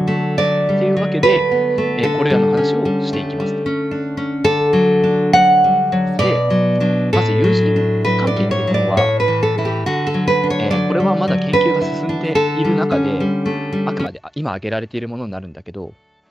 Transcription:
Already playing: D3 F#3 F#4
0.08 A3
0.38 F#3 D5
0.69 G3
0.97 F#3
1.23 A3 B4
1.51 B3
1.78 A3
2.03 D3 A4
2.30 G3
2.57 C#4
2.85 G3
3.13 A3
3.40 G3
3.66 C#4
3.91 D4
4.17 C#4
4.44 D3 A4
4.73 F#3
5.04 D4
5.33 F#3 F#5
5.64 G3
5.92 F#3
6.19 B2 D5
6.50 F#3
6.80 F#3 D4
7.13 A2 A4
7.44 F#3
7.76 D4
8.05 F#3 B4
8.27 D5
8.36 G3
8.51 C#5
8.67 F#3
8.74 D5
8.97 A2 C#5
9.20 B4
9.28 E3
9.43 A4
9.58 E3 E4
9.65 G4
9.86 D3 F#4
10.07 A4
10.14 F#3
10.27 B4
10.44 D4
10.50 C#5
10.71 F#3 D5
11.00 G3
11.28 F#3
11.53 D4 B4
11.81 E4
12.09 D4
12.35 D3 A4
12.65 G3
12.91 C#4
13.20 G3
13.46 A3
13.73 G3
13.99 C#4

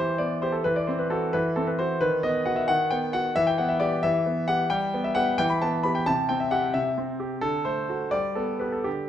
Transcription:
Already playing: E3 C5
0.18 B3 D5
0.42 G4 C5
0.52 A4
0.64 E3 B4
0.76 D5
0.87 C4 C5
0.99 B4
1.10 F#4 A4
1.33 E3 B4
1.56 C4 A4
1.67 B4
1.79 F#4 C5
2.01 D#3 B4
2.23 B3 D#5
2.46 F#4 F#5
2.56 E5
2.68 D#3 F#5
2.90 B3 G5
3.13 F#4 F#5
3.36 E3 E5
3.47 G5
3.58 B3 F#5
3.69 E5
3.80 G4 D5
4.03 E3 E5
4.26 B3
4.48 G4 F#5
4.70 G3 G5
4.94 B3
5.04 E5
5.15 B3 G4 F#5
5.38 E3 G5
5.50 B5
5.62 B3 A5
5.83 B3 G4 B5
5.95 G5
6.06 C3 A5
6.29 C4 G5
6.40 E5
6.51 G4 F#5
6.74 C3 E5
6.98 C4
7.20 G4
7.41 D3 A4
7.65 A3 C5
7.89 A3 F#4
8.11 G3 D5
8.35 B3 A4
8.59 B3 G4 B4
8.72 A4
8.84 D3 G4

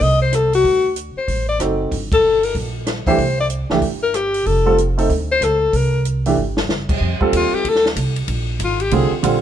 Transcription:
0.01 C2 D#5, kick, open hi-hat
0.22 C5
0.33 A4, cross-stick, closed hi-hat
0.53 F#4, open hi-hat
0.64 D2, kick, open hi-hat
0.96 closed hi-hat
1.16 C5, muted upright bass stroke
1.28 A1, kick, open hi-hat
1.49 D5
1.59 F#1 C4 D#4 F#4 A4, cross-stick, closed hi-hat
1.91 G1, kick, open hi-hat
2.12 A4, kick, ride
2.43 A#4, open hi-hat
2.55 A#1, kick, open hi-hat
2.87 cross-stick, snare, closed hi-hat
3.06 E3 A3 D4 G4 C5, muted upright bass stroke, kick, open hi-hat
3.18 C2, kick, open hi-hat
3.40 D5
3.50 closed hi-hat
3.70 C#2 E3 A3 D4 G4, snare
3.82 G1, kick, open hi-hat
4.03 A#4
4.14 G4, cross-stick, closed hi-hat
4.34 open hi-hat
4.46 F1 A4, kick, open hi-hat
4.66 G3 C4 F4 A4
4.78 closed hi-hat
4.98 A3 C4 D#4 A4, open hi-hat
5.10 D2, kick, open hi-hat
5.31 C5
5.41 C#2 A4, cross-stick, closed hi-hat
5.73 C2 A#4, kick, open hi-hat
6.05 closed hi-hat
6.26 E3 A3 D4 G4, open hi-hat
6.36 G1
6.57 snare
6.68 F#1, snare
6.89 kick, crash
7.01 F2, kick
7.21 G3 C4 F4 A4, muted upright bass stroke, kick
7.33 D#2 F4, kick, hi-hat pedal, ride
7.53 G4, muted upright bass stroke
7.64 D2, kick, ride
7.69 A4
7.75 snare
7.86 snare
7.96 C2, kick, hi-hat pedal, ride
8.16 ride
8.28 A#1, kick, ride
8.59 G#1, kick, hi-hat pedal, ride
8.64 F4
8.80 G4, ride
8.91 C2 D3 G3 C4 F4 G#4, kick, ride
9.11 muted upright bass stroke
9.23 A#1 D3 G3 C4 F4, kick, hi-hat pedal, ride

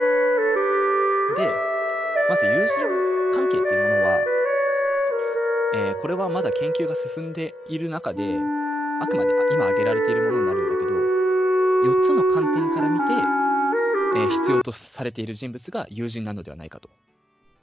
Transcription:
Already playing: B4
0.38 A4
0.56 G4
1.38 E5
2.16 D5
2.70 C#5
2.88 F#4
3.64 D5
4.26 B4
4.45 C#5
5.12 A#4
5.34 A#4
6.26 B4
8.15 D4
9.09 B4
9.92 A4
10.30 F#4
10.52 G4
10.70 F#4
12.42 D4
12.59 E4
12.80 D4
12.99 C#4
13.74 A#4
13.94 G4
14.12 F#4
14.30 E4
14.46 F#4

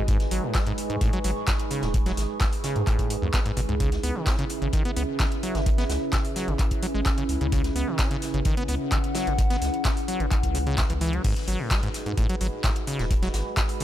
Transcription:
Already playing: G#1 G#3 D#4 G#4 B4 D#5 G#5 B5
0.08 G#2 G#4, kick, closed hi-hat
0.20 snare, closed hi-hat
0.31 G#1 F#3, closed hi-hat, open hi-hat
0.43 A2 C#6
0.55 G#3, kick, snare, clap, closed hi-hat
0.67 G#2, closed hi-hat
0.78 closed hi-hat, open hi-hat
0.90 G#2, closed hi-hat
1.01 A2, kick, closed hi-hat
1.13 F#3, closed hi-hat
1.24 G#1 F#3, closed hi-hat, open hi-hat
1.47 F#2, kick, snare, clap, closed hi-hat
1.59 closed hi-hat
1.70 C#3, closed hi-hat, open hi-hat
1.81 D#1 G#2, snare, closed hi-hat
1.94 A2, kick, closed hi-hat
2.06 F#3, snare, closed hi-hat
2.17 G#1, snare, closed hi-hat, open hi-hat
2.40 F#2, kick, snare, clap, closed hi-hat
2.52 closed hi-hat, open hi-hat
2.64 C#3, snare, closed hi-hat, open hi-hat
2.76 G#2, closed hi-hat
2.87 A2, kick, clap, closed hi-hat
2.99 kick, closed hi-hat
3.10 G#2, closed hi-hat, open hi-hat
3.22 D#2 F#2
3.33 B3, kick, snare, clap, closed hi-hat
3.46 G#2, closed hi-hat
3.57 G#1 B2, closed hi-hat, open hi-hat
3.69 C#2 G#2, closed hi-hat
3.80 C#3 C#4 E4 B4, kick, closed hi-hat
3.92 snare, closed hi-hat
4.03 C#2 B3, closed hi-hat, open hi-hat
4.07 E5
4.15 D#3
4.27 C#4, kick, snare, clap, closed hi-hat
4.39 C#3, closed hi-hat
4.49 closed hi-hat, open hi-hat
4.62 G#1 C#3, closed hi-hat
4.73 D#3, kick, closed hi-hat
4.85 B3, closed hi-hat
4.96 C#2 B3, closed hi-hat, open hi-hat
5.19 D#3, kick, snare, clap, closed hi-hat
5.32 closed hi-hat
5.43 F#3, closed hi-hat, open hi-hat
5.55 G#1 C#3, snare, closed hi-hat
5.66 D#3, kick, closed hi-hat
5.78 B3, snare, closed hi-hat
5.89 C#2, snare, closed hi-hat, open hi-hat
6.13 B2, kick, snare, clap, closed hi-hat
6.24 closed hi-hat, open hi-hat
6.36 F#3, snare, closed hi-hat, open hi-hat
6.48 G#1 C#3, closed hi-hat
6.59 D#3, kick, clap, closed hi-hat
6.71 kick, closed hi-hat
6.83 F#3, closed hi-hat, open hi-hat
6.95 G#1 G#3
7.05 C#3, kick, snare, clap, closed hi-hat
7.18 C#3, closed hi-hat
7.29 C#2, closed hi-hat, open hi-hat
7.41 C#2 C#3, closed hi-hat
7.52 C#3, kick, closed hi-hat
7.64 snare, closed hi-hat
7.76 C#2 B3, closed hi-hat, open hi-hat
7.88 D#3
7.98 C#4, kick, snare, clap, closed hi-hat
8.11 C#3, closed hi-hat
8.22 snare, closed hi-hat, open hi-hat
8.34 G#1 C#3, closed hi-hat
8.45 D#3 F#5, kick, closed hi-hat
8.57 B3, closed hi-hat
8.68 C#2 B3, closed hi-hat, open hi-hat
8.92 D#3, kick, clap, closed hi-hat
9.04 closed hi-hat
9.14 F#3, snare, closed hi-hat, open hi-hat
9.27 G#1 C#3, closed hi-hat
9.38 D#3, kick, closed hi-hat
9.50 B3, snare, closed hi-hat
9.62 C#2, snare, closed hi-hat, open hi-hat
9.74 closed hi-hat
9.85 B2, kick, snare, clap, closed hi-hat
9.97 closed hi-hat, open hi-hat
10.08 F#3, open hi-hat
10.20 G#1 C#3, closed hi-hat
10.31 D#3, kick, clap, closed hi-hat
10.43 C#2, kick, closed hi-hat
10.55 C#3, closed hi-hat, open hi-hat
10.66 C#3, closed hi-hat
10.78 B2, kick, snare, clap, closed hi-hat
10.90 C#2 E3, closed hi-hat
11.01 E3, closed hi-hat, open hi-hat
11.13 F#3, closed hi-hat
11.24 G#2 G#3 D#4 F#4 G#4 B4, kick, closed hi-hat, crash
11.36 D#5, snare, closed hi-hat
11.47 G#1 F#3, closed hi-hat, open hi-hat
11.60 A2
11.71 G#3 B5, kick, snare, clap, closed hi-hat
11.83 G#2 G#5, closed hi-hat
11.94 snare, closed hi-hat, open hi-hat
12.06 G#2, closed hi-hat
12.17 A2, kick, closed hi-hat
12.29 F#3, closed hi-hat
12.41 G#1 F#3, closed hi-hat, open hi-hat
12.63 A2, kick, snare, clap, closed hi-hat
12.76 closed hi-hat
12.87 C#3, closed hi-hat, open hi-hat
12.99 D#1 G#2, snare, closed hi-hat
13.11 A2, kick, closed hi-hat
13.22 F#3, snare, closed hi-hat
13.34 G#1, snare, closed hi-hat, open hi-hat
13.57 F#2, kick, snare, clap, closed hi-hat
13.69 closed hi-hat, open hi-hat

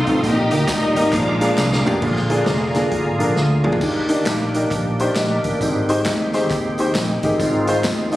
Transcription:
Already playing: A3 C4 D#4 F4 A4 F5 C6 D#6
0.07 B1 C4 D#4 F4 A4, kick, closed hi-hat, tambourine
0.23 A#1 A#2 A#3 D#4 G4 D#5 A#5, kick, closed hi-hat, tambourine
0.51 D2 A#3 D#4 G4 A#4, closed hi-hat, tambourine
0.68 D#2 G3 A#3 D#4, kick, snare, clap, closed hi-hat, tambourine
0.95 G#1 A#3 D#4 G4 A#4, closed hi-hat, tambourine
1.13 A#1 A#2 F3 G#3 D4 G#4 F5 D6, kick, clap, closed hi-hat, tambourine
1.40 A#3 D4 F4 G#4, closed hi-hat, tambourine
1.58 C2, snare, clap, tambourine
1.72 snare
1.85 B1 A#3 D4 F4 G4, floor tom, tambourine
2.01 A#1 A#2 D3 A#3 F4 G#4 D5 F5 G#5 A#5, kick, crash
2.16 snare
2.30 A#3 D4 F4 G#4, closed hi-hat
2.46 F1, snare, closed hi-hat
2.74 A#3 D4 F4 G#4, snare, closed hi-hat
2.91 G#1, kick, closed hi-hat
3.19 A#1 A#3 D4 F4 A#4, closed hi-hat
3.36 D2, snare
3.64 A#1 A#3 D4 F4 G#4, mid tom
3.72 floor tom
3.81 D#2 D#3 A#3 D4 G4, kick, crash, tambourine
4.09 D4 D#4 G4 A#4, closed hi-hat, tambourine
4.26 A#1, snare, clap, closed hi-hat, tambourine
4.54 D4 D#4 G4 A#4, closed hi-hat, tambourine
4.71 A#1, kick, clap, closed hi-hat, tambourine
4.99 D4 D#4 G4 C5, closed hi-hat, tambourine
5.15 A#1 G4 D#5, snare, clap, closed hi-hat, tambourine
5.44 A1 D4 A#4, kick, closed hi-hat, tambourine
5.61 G#1 G#2 G#3 C4, kick, closed hi-hat, tambourine
5.89 D#4 G4 G#4 C5, closed hi-hat, tambourine
6.05 D#2, snare, clap, closed hi-hat, tambourine
6.33 D#4 G4 G#4 C5, snare, closed hi-hat, tambourine
6.50 D#2, kick, clap, closed hi-hat, tambourine
6.78 D#4 G4 G#4 C5, closed hi-hat, tambourine
6.94 A#1, snare, clap, closed hi-hat, tambourine
7.23 A1 D#4 G4 G#4 A#4, kick, closed hi-hat, tambourine
7.40 G#1 G#2 F4, kick, closed hi-hat, tambourine
7.67 D#4 F4 G#4 C5, closed hi-hat, tambourine
7.84 D#2, snare, clap, closed hi-hat, tambourine
8.11 D#4 F4 G#4 D5, closed hi-hat, tambourine

